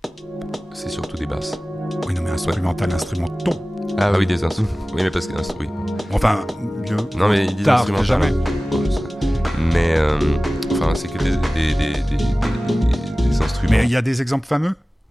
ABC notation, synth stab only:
X:1
M:4/4
L:1/8
Q:"Swing 16ths" 1/4=121
K:D#m
V:1 name="Synth stab"
z8 | z8 | z8 | z8 |
z [CEFG] [CEFG] [CEFG]2 [CEFG] z2 | z [CEFG] [CEFG] [CEFG]2 [CEFG] z2 | z [A,EG] [A,EG] [A,EG]2 [A,EG] z2 |]